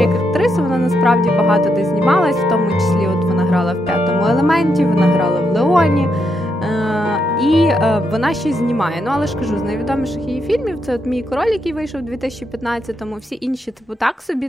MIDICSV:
0, 0, Header, 1, 2, 480
1, 0, Start_track
1, 0, Key_signature, -2, "minor"
1, 0, Tempo, 715990
1, 1798, Time_signature, 4, 2, 24, 8
1, 1798, Tempo, 756620
1, 3238, Tempo, 818554
1, 4198, Tempo, 907716
1, 4678, Tempo, 1027397
1, 5158, Tempo, 1158301
1, 5638, Tempo, 1113173
1, 7489, End_track
2, 0, Start_track
2, 0, Title_t, "Harp"
2, 0, Program_c, 0, 46
2, 0, Note_on_c, 0, 43, 46
2, 0, Note_on_c, 0, 50, 40
2, 0, Note_on_c, 0, 58, 39
2, 0, Note_on_c, 0, 65, 37
2, 0, Note_on_c, 0, 67, 44
2, 0, Note_on_c, 0, 69, 47
2, 0, Note_on_c, 0, 70, 52
2, 0, Note_on_c, 0, 72, 67
2, 0, Note_on_c, 0, 74, 64
2, 0, Note_on_c, 0, 77, 73
2, 12, Note_on_c, 0, 53, 40
2, 123, Note_off_c, 0, 69, 0
2, 131, Note_on_c, 0, 69, 43
2, 208, Note_off_c, 0, 67, 0
2, 239, Note_off_c, 0, 58, 0
2, 247, Note_on_c, 0, 58, 38
2, 356, Note_off_c, 0, 53, 0
2, 364, Note_on_c, 0, 53, 42
2, 480, Note_off_c, 0, 65, 0
2, 488, Note_on_c, 0, 65, 45
2, 601, Note_off_c, 0, 70, 0
2, 602, Note_off_c, 0, 69, 0
2, 607, Note_on_c, 0, 69, 43
2, 611, Note_on_c, 0, 70, 64
2, 614, Note_on_c, 0, 67, 49
2, 721, Note_off_c, 0, 58, 0
2, 730, Note_on_c, 0, 58, 40
2, 842, Note_off_c, 0, 50, 0
2, 843, Note_off_c, 0, 74, 0
2, 847, Note_on_c, 0, 50, 40
2, 850, Note_off_c, 0, 70, 0
2, 854, Note_on_c, 0, 74, 74
2, 858, Note_on_c, 0, 70, 53
2, 957, Note_off_c, 0, 53, 0
2, 965, Note_on_c, 0, 53, 41
2, 1086, Note_off_c, 0, 69, 0
2, 1094, Note_on_c, 0, 69, 45
2, 1206, Note_off_c, 0, 58, 0
2, 1214, Note_on_c, 0, 58, 38
2, 1292, Note_off_c, 0, 77, 0
2, 1337, Note_off_c, 0, 53, 0
2, 1344, Note_off_c, 0, 72, 0
2, 1345, Note_on_c, 0, 53, 38
2, 1347, Note_off_c, 0, 69, 0
2, 1352, Note_on_c, 0, 72, 68
2, 1355, Note_on_c, 0, 69, 52
2, 1456, Note_off_c, 0, 65, 0
2, 1464, Note_on_c, 0, 65, 42
2, 1568, Note_off_c, 0, 69, 0
2, 1573, Note_off_c, 0, 70, 0
2, 1577, Note_on_c, 0, 69, 43
2, 1581, Note_on_c, 0, 70, 65
2, 1583, Note_off_c, 0, 67, 0
2, 1591, Note_on_c, 0, 67, 50
2, 1686, Note_off_c, 0, 58, 0
2, 1694, Note_on_c, 0, 58, 41
2, 1803, Note_off_c, 0, 72, 0
2, 1810, Note_off_c, 0, 43, 0
2, 1810, Note_on_c, 0, 72, 63
2, 1813, Note_off_c, 0, 69, 0
2, 1818, Note_on_c, 0, 43, 52
2, 1821, Note_off_c, 0, 50, 0
2, 1821, Note_on_c, 0, 69, 52
2, 1918, Note_off_c, 0, 53, 0
2, 1925, Note_on_c, 0, 53, 42
2, 2046, Note_off_c, 0, 69, 0
2, 2053, Note_on_c, 0, 69, 43
2, 2167, Note_off_c, 0, 58, 0
2, 2175, Note_on_c, 0, 58, 47
2, 2299, Note_off_c, 0, 53, 0
2, 2307, Note_on_c, 0, 53, 43
2, 2427, Note_off_c, 0, 65, 0
2, 2435, Note_on_c, 0, 65, 46
2, 2547, Note_off_c, 0, 69, 0
2, 2548, Note_on_c, 0, 77, 79
2, 2551, Note_off_c, 0, 74, 0
2, 2554, Note_on_c, 0, 69, 46
2, 2558, Note_on_c, 0, 74, 63
2, 2675, Note_off_c, 0, 58, 0
2, 2682, Note_on_c, 0, 58, 46
2, 2800, Note_on_c, 0, 50, 45
2, 2892, Note_off_c, 0, 53, 0
2, 2899, Note_on_c, 0, 53, 42
2, 3023, Note_off_c, 0, 69, 0
2, 3031, Note_on_c, 0, 69, 44
2, 3121, Note_off_c, 0, 58, 0
2, 3129, Note_on_c, 0, 58, 42
2, 3242, Note_off_c, 0, 74, 0
2, 3247, Note_off_c, 0, 53, 0
2, 3250, Note_on_c, 0, 74, 70
2, 3253, Note_off_c, 0, 70, 0
2, 3254, Note_on_c, 0, 53, 42
2, 3260, Note_on_c, 0, 70, 54
2, 3353, Note_off_c, 0, 65, 0
2, 3360, Note_on_c, 0, 65, 39
2, 3474, Note_off_c, 0, 69, 0
2, 3481, Note_on_c, 0, 69, 46
2, 3595, Note_off_c, 0, 58, 0
2, 3602, Note_on_c, 0, 58, 42
2, 3711, Note_off_c, 0, 72, 0
2, 3716, Note_off_c, 0, 43, 0
2, 3718, Note_on_c, 0, 72, 67
2, 3723, Note_off_c, 0, 67, 0
2, 3723, Note_on_c, 0, 43, 47
2, 3729, Note_off_c, 0, 74, 0
2, 3730, Note_off_c, 0, 69, 0
2, 3730, Note_on_c, 0, 67, 51
2, 3738, Note_off_c, 0, 50, 0
2, 3847, Note_on_c, 0, 51, 41
2, 3957, Note_off_c, 0, 65, 0
2, 3964, Note_on_c, 0, 65, 41
2, 4082, Note_off_c, 0, 58, 0
2, 4089, Note_on_c, 0, 58, 41
2, 4207, Note_off_c, 0, 51, 0
2, 4213, Note_on_c, 0, 51, 39
2, 4323, Note_on_c, 0, 63, 42
2, 4435, Note_off_c, 0, 70, 0
2, 4438, Note_off_c, 0, 65, 0
2, 4441, Note_on_c, 0, 70, 61
2, 4444, Note_on_c, 0, 65, 43
2, 4446, Note_off_c, 0, 67, 0
2, 4452, Note_on_c, 0, 67, 46
2, 4560, Note_off_c, 0, 58, 0
2, 4566, Note_on_c, 0, 58, 35
2, 4683, Note_off_c, 0, 43, 0
2, 4687, Note_on_c, 0, 43, 38
2, 4690, Note_off_c, 0, 70, 0
2, 4690, Note_on_c, 0, 74, 59
2, 4695, Note_on_c, 0, 70, 47
2, 4799, Note_off_c, 0, 51, 0
2, 4803, Note_off_c, 0, 77, 0
2, 4804, Note_on_c, 0, 51, 36
2, 4919, Note_off_c, 0, 65, 0
2, 4925, Note_on_c, 0, 65, 38
2, 5029, Note_off_c, 0, 58, 0
2, 5035, Note_on_c, 0, 58, 30
2, 5151, Note_off_c, 0, 51, 0
2, 5153, Note_off_c, 0, 72, 0
2, 5155, Note_on_c, 0, 51, 34
2, 5158, Note_off_c, 0, 67, 0
2, 5159, Note_on_c, 0, 72, 39
2, 5163, Note_on_c, 0, 67, 30
2, 5273, Note_off_c, 0, 63, 0
2, 5278, Note_on_c, 0, 63, 31
2, 5305, Note_off_c, 0, 53, 0
2, 5398, Note_off_c, 0, 65, 0
2, 5403, Note_on_c, 0, 65, 31
2, 5408, Note_on_c, 0, 31, 36
2, 5453, Note_on_c, 0, 38, 31
2, 5497, Note_on_c, 0, 55, 30
2, 5502, Note_off_c, 0, 74, 0
2, 5509, Note_off_c, 0, 58, 0
2, 5514, Note_on_c, 0, 58, 30
2, 5539, Note_on_c, 0, 57, 30
2, 5583, Note_on_c, 0, 62, 29
2, 5624, Note_off_c, 0, 67, 0
2, 5629, Note_on_c, 0, 67, 36
2, 5657, Note_off_c, 0, 51, 0
2, 5658, Note_off_c, 0, 72, 0
2, 5659, Note_off_c, 0, 63, 0
2, 5660, Note_off_c, 0, 65, 0
2, 5662, Note_off_c, 0, 43, 0
2, 6393, Note_off_c, 0, 70, 0
2, 6898, Note_off_c, 0, 62, 0
2, 6945, Note_off_c, 0, 67, 0
2, 6971, Note_off_c, 0, 57, 0
2, 7029, Note_off_c, 0, 55, 0
2, 7081, Note_off_c, 0, 31, 0
2, 7127, Note_off_c, 0, 38, 0
2, 7191, Note_off_c, 0, 58, 0
2, 7489, End_track
0, 0, End_of_file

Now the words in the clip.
як актриса, вона насправді багато де знімалась, в тому числі от вона грала в п'ятому елементі, вона грала в Леоні. Е, І е, вона ще знімає. Ну, але ж кажу, з найвідоміших її фільмів це от мій король, який вийшов у 2015-му, всі інші, типу, так собі.